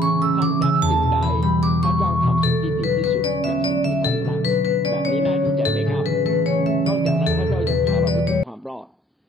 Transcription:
Already playing: harp C#3 E3 A3 B3
0.02 harp C#4, vibraphone C#6
0.22 harp A3, vibraphone E6
0.42 harp E3, vibraphone D6
0.62 harp C#3, vibraphone E6
0.82 harp E2, vibraphone A5
1.02 harp B2
1.22 harp E3, vibraphone B5
1.42 harp G3, vibraphone B5
1.63 harp B3, vibraphone D6
1.83 harp G3, vibraphone C#6
2.03 harp E3
2.23 harp B2
2.43 harp B2, vibraphone A4
2.63 harp D3
2.83 harp F#3, vibraphone B4
3.04 harp B3, vibraphone B4
3.24 harp C#4, vibraphone D5
3.44 harp B3, vibraphone E5
3.63 harp F#3, vibraphone D5
3.84 harp D3, vibraphone E5
4.04 harp B2, vibraphone A4
4.25 harp D3
4.45 harp F#3, vibraphone B4
4.65 harp B3, vibraphone B4
4.84 harp C#4, vibraphone D5
5.05 harp B3, vibraphone C#5
5.25 harp F#3
5.46 harp D3
5.65 harp A2, vibraphone A4
5.86 harp C#3
6.06 harp E3, vibraphone B4
6.26 harp A3, vibraphone B4
6.46 harp C#4, vibraphone C#5
6.66 harp A3, vibraphone E5
6.86 harp E3, vibraphone D5
7.06 harp C#3, vibraphone E5
7.26 harp E2, vibraphone A4
7.47 harp B2
7.66 harp E3, vibraphone B4
7.87 harp G3, vibraphone B4
8.07 harp B3, vibraphone D5
8.27 harp G3, vibraphone C#5

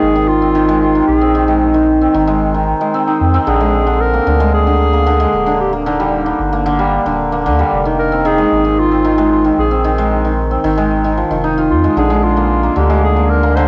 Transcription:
Already playing: hammered dulcimer D#3 G#3 A#3 C4, clarinet G#4
0.02 analog synth bass G#1
0.16 hammered dulcimer D#3
0.28 clarinet F4
0.42 hammered dulcimer C4
0.55 hammered dulcimer D#3
0.69 hammered dulcimer G#3
0.81 clarinet F4
0.95 hammered dulcimer D#3
1.07 analog synth bass A#1, clarinet G#4
1.21 hammered dulcimer C4
1.35 hammered dulcimer D#3
1.48 hammered dulcimer G#3
1.74 hammered dulcimer D#3
2.01 hammered dulcimer C4
2.14 analog synth bass G#1, hammered dulcimer D#3
2.27 hammered dulcimer G#3
2.54 hammered dulcimer D#3
2.81 hammered dulcimer G#3
2.94 hammered dulcimer C4
3.08 hammered dulcimer D#4
3.21 analog synth bass F2
3.34 hammered dulcimer C4
3.47 analog synth bass A#1, hammered dulcimer D3, clarinet G#4
3.61 hammered dulcimer G#3
3.87 hammered dulcimer D3
4.00 clarinet A#4
4.14 hammered dulcimer A#3
4.27 analog synth bass D2, hammered dulcimer D3
4.40 hammered dulcimer G#3
4.54 clarinet G#4
4.67 hammered dulcimer D3
4.93 hammered dulcimer A#3
5.07 hammered dulcimer D3
5.20 hammered dulcimer G#3
5.34 analog synth bass D#1
5.46 hammered dulcimer D3
5.60 clarinet G4
5.73 hammered dulcimer A#3
5.86 hammered dulcimer D3, clarinet D#4
6.00 hammered dulcimer G3
6.26 hammered dulcimer D3
6.39 analog synth bass G1
6.52 hammered dulcimer A#3
6.66 hammered dulcimer D3
6.79 hammered dulcimer G3
7.06 analog synth bass D#1, hammered dulcimer D3
7.32 hammered dulcimer A#3
7.46 analog synth bass D#2, hammered dulcimer D3
7.59 hammered dulcimer G3
7.72 analog synth bass F1
7.85 hammered dulcimer D#3
7.99 clarinet A#4
8.12 hammered dulcimer C4
8.25 hammered dulcimer D#3, clarinet G#4
8.38 hammered dulcimer G#3
8.52 analog synth bass G#1
8.65 hammered dulcimer D#3
8.79 clarinet F4
8.91 hammered dulcimer C4
9.05 hammered dulcimer D#3
9.18 hammered dulcimer G#3
9.32 clarinet F4
9.45 hammered dulcimer D#3
9.58 analog synth bass A#1, clarinet G#4
9.71 hammered dulcimer C4
9.84 hammered dulcimer D#3
9.98 hammered dulcimer G#3
10.25 hammered dulcimer D#3
10.51 hammered dulcimer C4
10.64 analog synth bass G#1, hammered dulcimer D#3
10.77 hammered dulcimer G#3
11.04 hammered dulcimer D#3
11.17 hammered dulcimer F3
11.31 analog synth bass F1, hammered dulcimer D#3
11.44 hammered dulcimer D#4
11.58 hammered dulcimer F4
11.70 analog synth bass F2, clarinet F4
11.84 hammered dulcimer G#3
11.97 analog synth bass A#1, hammered dulcimer D3, clarinet G#4
12.10 hammered dulcimer G#3
12.24 clarinet F4
12.37 hammered dulcimer A#3
12.63 hammered dulcimer A#3
12.76 analog synth bass D2, hammered dulcimer D3, clarinet G4
12.90 hammered dulcimer G#3
13.03 clarinet G#4
13.16 hammered dulcimer A#3
13.29 clarinet A#4
13.43 hammered dulcimer A#3
13.56 hammered dulcimer D3, clarinet C5

